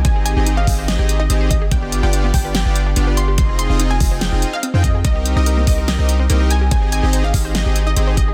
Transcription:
<<
  \new Staff \with { instrumentName = "Synth pluck" } { \time 4/4 \key aes \lydian \tempo 4 = 144 aes''8 aes''8. f''8. ees''8. ees''8. ees''8 | g''8. g''8. g''8 g''8. r8. c'''8 | c'''8 c'''8. aes''8. g''8. f''8. ees''8 | ees''8. ees''8. ees''8 ees''8. r8. aes''8 |
aes''8 aes''8. f''8. ees''8. ees''8. ees''8 | }
  \new Staff \with { instrumentName = "Supersaw synth" } { \time 4/4 \key aes \lydian <c' ees' g' aes' ees''>8. <c' ees' g' aes' ees''>8 r16 <c' ees' g' aes' ees''>8. <c' ees' g' aes' ees''>16 r8 <c' ees' g' aes' ees''>8 r8 | <b d' f' g' d''>8. <b d' f' g' d''>8 r16 <b d' f' g' d''>8. <b d' f' g' d''>16 r8 <b d' f' g' d''>8 r8 | <c' ees' f' aes' ees''>8. <c' ees' f' aes' ees''>8 r16 <c' ees' f' aes' ees''>8. <c' ees' f' aes' ees''>16 r8. <c' ees' f' aes' g''>16 r8 | <c' ees' g' bes' ees''>8. <c' ees' g' bes' ees''>8 r16 <ees' g' bes' ees''>8. <c' ees' g' bes' ees''>16 r8 <c' ees' g' bes' ees''>8 r8 |
<c' ees' g' aes' ees''>8. <c' ees' g' aes' ees''>8 r16 c'8. <c' ees' g' aes' ees''>16 r8 <c' ees' g' aes' ees''>8 r8 | }
  \new Staff \with { instrumentName = "Synth arpeggio sound" } { \time 4/4 \key aes \lydian c''16 aes'16 r16 g'16 ees'16 c'16 r16 c''16 aes'16 g'16 r16 ees'16 c'16 c''16 r16 aes'16 | b'16 g'16 r16 f'16 d'16 b16 r16 b'16 g'16 f'16 r16 d'16 b16 b'16 r16 g'16 | c''16 aes'16 r16 f'16 ees'16 c'16 r16 c''16 aes'16 f'16 r16 ees'16 c'16 c''16 r16 aes'16 | bes'16 g'16 r16 ees'16 bes'16 bes16 r16 bes'16 g'16 ees'16 r16 c'16 bes16 bes'16 r16 g'16 |
c''16 aes'16 r16 g'16 c''16 c'16 r16 c''16 aes'16 g'16 r16 ees'16 c'16 c''16 r16 aes'16 | }
  \new Staff \with { instrumentName = "808-style bass" } { \clef bass \time 4/4 \key aes \lydian aes,,8. aes,,8. aes,,8. aes,,8. aes,,4 | g,,8. g,,8. g,,8. g,,8. g,,4 | f,,8. f,,8. f,,8. f,,16 r8. f,8. | c,8. c,8. c,8. c,8. c,4 |
aes,,8. aes,,8. aes,,8. aes,,8. aes,,4 | }
  \new DrumStaff \with { instrumentName = "Drums" } \drummode { \time 4/4 <hh bd>8 hh8 hh8 <hho bd>8 <hh sn>8 hh8 hh8 <hh bd>8 | <hh bd>8 hh8 hh8 <hho bd>8 <hh sn>8 hh8 hh8 hh8 | <hh bd>8 hh8 hh8 <hho bd>8 <hh sn>8 hh8 hh8 <hh bd>8 | <hh bd>8 hh8 hh8 <hho bd>8 <hh sn>8 hh8 hh8 hh8 |
<hh bd>8 hh8 hh8 <hho bd>8 <hh sn>8 hh8 hh8 <hh bd>8 | }
>>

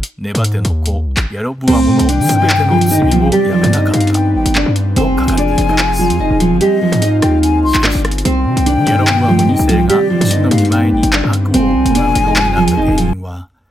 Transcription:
<<
  \new Staff \with { instrumentName = "Flute" } { \time 4/4 \key c \minor \tempo 4 = 146 r1 | g''1 | d''4. f''8 g''8 g''8 r4 | aes''1 |
ees''4. g''8 aes''8 c'''8 r4 | g''1 | d''4. f''8 g''8 g''8 r4 | aes''1 | }
  \new Staff \with { instrumentName = "Nylon-string guitar" } { \time 4/4 \key c \minor r1 | <c' c''>4 <d' d''>8. <ees' ees''>16 r8 <f f'>8 <ees' ees''>8 <f f'>8 | <g g'>8 <f f'>8 <ees' ees''>2 <d' d''>8 r8 | <c' c''>4 <d' d''>8. <ees' ees''>16 r8 <f f'>8 <ees' ees''>8 <f f'>8 |
<g g'>8 <f f'>8 <ees' ees''>2 <d' d''>8 r8 | <c' c''>4 <d' d''>8. <ees' ees''>16 r8 <f f'>8 <ees' ees''>8 <f f'>8 | <g g'>8 <f f'>8 <ees' ees''>2 <d' d''>8 r8 | <c' c''>4 <d' d''>8. <ees' ees''>16 r8 <f f'>8 <ees' ees''>8 <f f'>8 | }
  \new Staff \with { instrumentName = "Analog synth pad" } { \time 4/4 \key c \minor << { r1 | <c ees c'>1 | b1 | <f f' aes'>1 |
f'1 | <c ees c'>1 | b1 | <f f' aes'>1 | } \\ { r1 | g1~ | g1 | c'1 |
aes1 | g1~ | g1 | c'1 | } >> }
  \new Staff \with { instrumentName = "808-style bass" } { \clef bass \time 4/4 \key c \minor r8. aes,8. ees,4 c,16 aes,,16 r4 | c,8 c16 c,8 ees16 g,4.~ g,16 c,8 b,,16 | r8. g,8. g,4 aes,,16 g,,8 g,8. | f,,8 c,16 f,,8. f,,4~ f,,16 f,16 f,,16 ees,,8 g,,16 |
r8. aes,8. ees,4 c,16 aes,,8 g,,8. | c,8 c16 c,8 ees16 g,4.~ g,16 c,8 b,,16 | r8. g,8. g,4 aes,,16 g,,8 g,8. | f,,8 c,16 f,,8. f,,4~ f,,16 f,16 f,,16 ees,,8 g,,16 | }
  \new DrumStaff \with { instrumentName = "Drums" } \drummode { \time 4/4 hh8. hh16 hh8 hh8 hh8. <hc hh>16 r4 | <cymc hh>8. hh16 hh8 hh8 <hc hh>8. hh16 r8 hh8 | hh8. hh16 \tuplet 3/2 { hh16 r16 r16 hh16 hh16 hh16 } hh8. hh16 hc8 hh8 | hh8. hh16 hh8 hh8 <hc hh>8. hh16 r8 hh8 |
hh8. hh16 hh8 <hh ss>8 hh8. <hc hh>16 \tuplet 3/2 { hc16 r16 r16 <hh ss>16 hh16 hh16 } | hh8. hh16 hh8 hh8 <hc hh>8. hh16 r8 hh8 | hh8. hh16 \tuplet 3/2 { hh16 r16 r16 hh16 hh16 hh16 } hh8. hh16 hc8 hh8 | hh8. hh16 hh8 hh8 <hc hh>8. hh16 r8 hh8 | }
>>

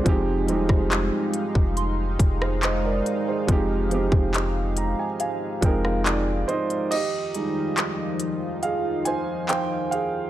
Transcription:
<<
  \new Staff \with { instrumentName = "Synth bell" } { \time 4/4 \key f \minor \tempo 4 = 70 r2 c'''2 | r2 f''2 | r1 | }
  \new Staff \with { instrumentName = "Grand piano" } { \time 4/4 \key f \minor << { <aes' c''>16 r2 r8 <aes' c''>16 <c'' ees''>16 <bes' d''>8 <aes' c''>16~ | <aes' c''>16 r4 r16 bes''16 aes''16 aes''8 g''16 f''16 d''8 <ees' c'' ees''>8 | <g' ees''>4. r8 <aes' f''>8 <c'' aes''>8 <c'' g''>8 <aes' f''>8 | } \\ { <f aes c' ees' g'>8 <f g aes c' ees' g'>4. r2 | <f aes c' ees' g'>8 <f aes c' ees' g'>4. r8 <f aes c' ees' bes'>4 r8 | r8 <g aes ees'>4. r2 | } >> }
  \new Staff \with { instrumentName = "Analog synth pad" } { \time 4/4 \key f \minor <aes ees' f''>1~ | <aes ees' f''>1 | <ees f ees' f'>1 | }
  \new Staff \with { instrumentName = "808-style bass" } { \clef bass \time 4/4 \key f \minor f,,8 ees,,16 f,,8 r8 f,,8. f,,4 r8 | f,,8. f,,4 r8. f,,4 r8 | r1 | }
  \new DrumStaff \with { instrumentName = "Drums" } \drummode { \time 4/4 <hh bd>8 hh16 <bd ss>16 <hc hh>8 hh16 bd16 hh8 <hh bd>16 ss16 <hc hh>8 hh8 | <hh bd>8 hh16 bd16 <hc hh>8 hh8 hh8 <hh bd>16 ss16 <hc hh>8 hh16 hh16 | <cymc hh>8 hh8 <hc hh>8 hh8 hh8 hh8 <hc hh>8 hh8 | }
>>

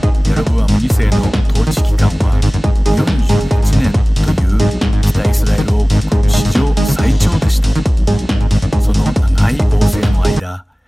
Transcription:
<<
  \new Staff \with { instrumentName = "Synth stab" } { \time 4/4 \key gis \minor \tempo 4 = 138 <gis dis' gis'>8 r2 <gis dis' gis'>8 r4 | <gis dis' gis'>8 r4. <gis dis' gis'>8 <gis dis' gis'>8 r8 <gis dis' gis'>8 | <gis dis' gis'>8 r2 <gis dis' gis'>8 r4 | <gis dis' gis'>8 r4. <gis dis' gis'>8 <gis dis' gis'>8 r8 <gis dis' gis'>8 |
<gis dis' gis'>8 r2 <gis dis' gis'>8 r4 | <gis dis' gis'>8 r4. <gis dis' gis'>8 <gis dis' gis'>8 r8 <gis dis' gis'>8 | }
  \new Staff \with { instrumentName = "Acid bass" } { \clef bass \time 4/4 \key gis \minor gis,16 r16 gis,,16 dis16 gis,,16 r16 gis,16 r16 gis,16 gis,16 gis,16 fis,16 gis,16 r16 gis,,16 dis16 | gis,,16 r16 gis,16 r16 gis,16 gis,16 gis,16 fis,16 gis,16 r16 gis,,16 dis16 gis,,16 r16 gis,16 r16 | gis,16 gis,16 gis,16 fis,16 gis,16 r16 gis,,16 dis16 gis,,16 r16 gis,16 r16 gis,16 gis,16 gis,16 fis,16 | gis,16 r16 gis,,16 dis16 gis,,16 r16 gis,16 r16 gis,16 gis,16 gis,16 gis,16 b,16 r16 gis16 cis16 |
gis,16 gis,16 gis,16 fis,16 gis,16 r16 gis,,16 dis16 gis,,16 r16 gis,16 r16 gis,16 gis,16 gis,16 fis,16 | gis,16 r16 gis,,16 dis16 gis,,16 r16 gis,16 r16 gis,16 gis,16 gis,16 fis,16 gis,16 r16 gis,,16 dis16 | }
  \new Staff \with { instrumentName = "FM bass" } { \clef bass \time 4/4 \key gis \minor r16 gis,,16 gis,,16 gis,,16 r16 gis,,16 gis,,16 gis,,16 r16 b,,16 b,,16 b,,16 r16 gis,,16 gis,,16 gis,,16 | r16 gis,16 gis,,16 gis,,16 r16 gis,,16 gis,,16 gis,,16 r16 gis,,16 gis,,16 gis,16 r16 fis,,16 fis,,16 fis,,16 | r16 gis,,16 gis,,16 gis,,16 r16 gis,,16 gis,,16 gis,,16 r16 b,,16 b,,16 b,,16 r16 gis,,16 gis,,16 gis,,16 | r16 gis,16 gis,,16 gis,,16 r16 gis,,16 gis,,16 gis,,16 r16 fis,,16 fis,,16 fis,,16 r16 gis,,16 gis,,16 gis,,16 |
r16 gis,,16 gis,,16 gis,,16 r16 gis,,16 gis,,16 gis,,16 r16 b,,16 b,,16 b,,16 r16 gis,,16 gis,,16 gis,,16 | r16 gis,16 gis,,16 gis,,16 r16 gis,,16 gis,,16 gis,,16 r16 gis,,16 gis,,16 gis,16 r16 fis,,16 fis,,16 fis,,16 | }
  \new DrumStaff \with { instrumentName = "Drums" } \drummode { \time 4/4 <hh bd cymr>16 hh16 <hho cymr>16 hh16 <hh bd cymr>16 hh16 <hho cymr>16 hh16 <hh bd cymr>16 hh16 <hho cymr>16 hh16 <hh bd cymr sn>16 hh16 <hho cymr>16 hh16 | <hh bd cymr>16 hh16 <hho cymr>16 hh16 <hh bd cymr>16 hh16 <hho cymr>16 hh16 <hh bd cymr>16 hh16 <hho cymr>16 hh16 <hh bd cymr sn>16 hh16 <hho cymr>16 hh16 | <hh bd cymr>16 hh16 <hho cymr>16 hh16 <hh bd cymr>16 hh16 <hho cymr>16 hh16 <hh bd cymr>16 hh16 <hho cymr>16 hh16 <hh bd cymr sn>16 hh16 <hho cymr>16 hh16 | <hh bd cymr>16 hh16 <hho cymr>16 hh16 <hh bd cymr>16 hh16 <hho cymr>16 hh16 <hh bd cymr>16 hh16 <hho cymr>16 hho16 <hh bd cymr sn>16 hh16 <hho cymr>16 hh16 |
<cymc hh bd cymr>16 hh16 <hho cymr>16 hh16 <hh bd cymr>16 hh16 <hho cymr>16 hh16 <hh bd cymr>16 hh16 <hho cymr>16 hh16 <hh bd cymr sn>16 hh16 <hho cymr>16 hh16 | <hh bd cymr>16 hh16 <hho cymr>16 hh16 <hh bd cymr>16 hh16 <hho cymr>16 hh16 <hh bd cymr>16 hh16 <hho cymr>16 hh16 <hh bd cymr sn>16 hh16 <hho cymr>16 hh16 | }
>>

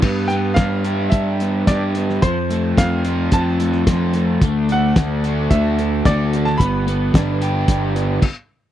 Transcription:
<<
  \new Staff \with { instrumentName = "Tonewheel organ" } { \time 4/4 \key g \mixolydian \tempo 4 = 110 << { r1 | r1 | d'''1~ | d'''2. r4 | } \\ { r1 | r1 | <a' fis''>1 | <b' g''>2. r4 | } >> }
  \new Staff \with { instrumentName = "Upright piano" } { \time 4/4 \key g \mixolydian r8 g''8 f''4 e''4 d''4 | c''4 f''4 a''4. r8 | r8 fis''4. e''4 d''8. a''16 | b''2. r4 | }
  \new Staff \with { instrumentName = "Overdriven electric guitar" } { \time 4/4 \key g \mixolydian b8 b8 d'8 g'8 d'8 b8 g'8 b8 | f8 a8 c'8 f'8 c'8 a8 f'8 a8 | a8 a8 d'8 fis'8 d'8 a8 fis'8 a8 | b8 b8 d'8 g'8 d'8 b8 r4 | }
  \new Staff \with { instrumentName = "Picked electric bass" } { \clef bass \time 4/4 \key g \mixolydian g,4 g,4 g,4 g,4 | f,4 f,4 f,4 f,4 | d,4 d,4 d,4 d,4 | g,,4 g,,4 g,,4 r4 | }
  \new DrumStaff \with { instrumentName = "Drums" } \drummode { \time 4/4 <cymc bd>8 hh8 <hh bd sn>8 hh8 <hh bd>8 hh8 <hh bd sn>8 hh16 sn16 | <hh bd>8 hh8 <hh bd sn>8 hh8 <hh bd>8 hh16 sn16 <hh bd sn>8 hh8 | <hh bd>8 hh8 <hh bd sn>8 hh8 <hh bd>8 hh8 <hh bd sn>8 hh16 sn16 | <hh bd>8 hh8 <hh bd sn>8 hh8 <hh bd>8 hh8 <cymc bd>4 | }
>>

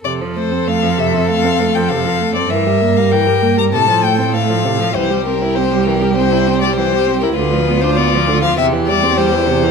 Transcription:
<<
  \new Staff \with { instrumentName = "Violin" } { \time 4/4 \key f \major \tempo 4 = 99 d''8 c''8 f''8 e''8 f''8. g''16 f''8. d''16 | e''8. f''16 g''8. bes''16 a''8 g''8 f''4 | c''8 bes'8 c''8 bes'8 c''8. d''16 c''8. bes'16 | b'8. c''16 d''8. f''16 e''8 d''8 c''4 | }
  \new Staff \with { instrumentName = "Violin" } { \time 4/4 \key f \major a'1 | bes'2 a'2 | g'1 | f'2 g'2 | }
  \new Staff \with { instrumentName = "Viola" } { \clef bass \time 4/4 \key f \major c16 f16 a16 c'16 a16 f16 c16 f16 a16 c'16 a16 f16 c16 f16 a16 c'16 | e16 g16 bes16 g16 e16 g16 bes16 g16 c16 f16 a16 c'16 a16 f16 c16 f16 | e16 g16 c'16 e'16 c'16 g16 e16 g16 c'16 e'16 c'16 g16 e16 g16 c'16 e'16 | d16 f16 b16 d'16 b16 f16 d16 f16 c16 e16 g16 c'16 g16 e16 c16 e16 | }
  \new Staff \with { instrumentName = "Cello" } { \clef bass \time 4/4 \key f \major f,1 | g,2 a,2 | c,1 | d,2 e,2 | }
>>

